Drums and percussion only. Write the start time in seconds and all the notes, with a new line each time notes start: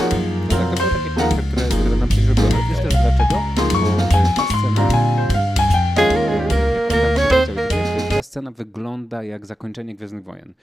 0.11 ride
0.50 hi-hat pedal, ride
0.76 ride
1.17 snare
1.31 ride
1.56 snare
1.70 hi-hat pedal, ride
2.11 hi-hat pedal, ride
2.37 snare, ride
2.51 ride
2.90 hi-hat pedal, ride
3.30 ride
3.56 snare, ride
3.70 ride
3.84 snare
3.97 snare
4.10 hi-hat pedal, ride
4.23 snare
4.36 snare, ride
4.50 hi-hat pedal, ride
4.76 ride
4.90 ride
5.30 ride
5.56 kick, ride
5.70 hi-hat pedal
5.96 snare, ride
6.10 ride
6.50 hi-hat pedal, ride
6.90 hi-hat pedal, ride
7.16 snare, ride
7.30 ride
7.70 hi-hat pedal, ride
7.84 snare
7.97 snare
8.10 snare, ride